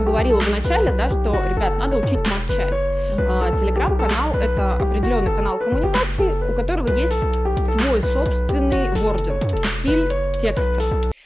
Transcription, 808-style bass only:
Already playing: B1
0.18 B1
0.64 B1
0.87 B1
1.11 B1
1.34 F#1
1.57 F#1
2.03 F#2
2.14 E1
2.49 F#1
3.18 B1
3.53 B1
3.87 B1
4.34 B1
4.57 B1
4.80 B1
5.03 F#1
5.26 F#1
5.72 F#1
5.84 F#1
6.18 F#1
6.87 B1
7.22 B1
7.57 B1
8.03 B1
8.26 B1
8.49 B1
8.72 F#1
8.95 F#1
9.41 F#2
9.53 E1
9.87 F#1
10.57 B1
10.91 B1

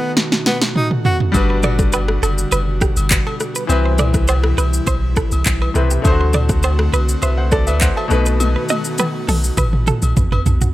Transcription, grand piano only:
Already playing: B2 A3 D#4 B4
1.32 G3 D4 F#4
1.37 B4
3.67 E3 C4 E4
3.72 B4
5.74 C3 C4 E4 B4
6.02 D3 A3 E4
6.07 C5
6.12 F#4
7.22 B4 E5
7.37 C5 F#5
7.52 A4 D5
7.67 B4 E5
7.81 C5 F#5
7.97 E5 A5
8.08 B2 A3 D#4
8.13 B4

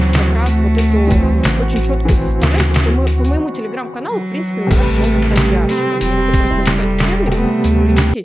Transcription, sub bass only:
Already playing: D2
1.44 A1
1.77 A1
2.42 D2
4.71 A1
6.01 E1
6.51 E1
7.64 D2

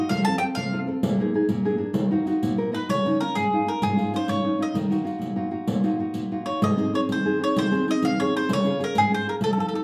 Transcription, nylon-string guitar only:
0.10 F3
0.27 C4 F4 A4
0.39 C4 A4
0.56 C3
0.73 C4 F4 A4
0.87 C4 F4 A4
1.03 A#2
1.20 A#3 D#4 G#4
1.34 A#3 D#4 G#4
1.49 A#2
1.65 A#3 D4 G#4
1.77 A#3 D4 G#4
1.93 D#3
2.11 D#4 F4 F#4
2.26 D#4 F4 F#4
2.42 A#2
2.57 D#4 F4 F#4 A#4
2.72 D#4 F4 F#4 D#5
2.89 C#3
3.05 C#4 D#4 F4
3.22 C#4 D#4 F4
3.36 G#2
3.53 C#4 D#4 F4
3.66 C#4 D#4 F4
3.83 G#2
3.96 C#4 D#4 F4
4.13 C#4 D#4 F4
4.27 G#2
4.44 C#4 D#4 F4
4.58 C#4 D#4 F4
4.74 D#3
4.90 D#4 F4 F#4
5.04 D#4 F4 F#4
5.19 A#2
5.36 D#4 F4 F#4
5.51 D#4 F4 F#4
5.68 A#2
5.84 D#4 F4 F#4
5.99 D#4 F4 F#4
6.14 A#2
6.32 D#4 F4 F#4
6.45 D#4 F4 F#4
6.61 G#2
6.76 C4 D#4 G#4
6.93 C4 D#4 G#4
7.09 D#3
7.25 C4 D#4 G#4
7.39 C4 D#4 G#4
7.57 D#3
7.71 C4 D#4 G#4
7.88 C4 D#4 G#4
8.02 D#3
8.20 C4 D#4 G#4
8.36 C4 D#4 G#4
8.49 C#3
8.64 C#4 F4 G#4
8.79 C#4 F4 G#4
8.96 G#2
9.10 C#4 F4 G#4
9.26 C#4 F4 G#4
9.41 F3
9.57 D#4 F4 A4
9.73 D#4 F4 A4

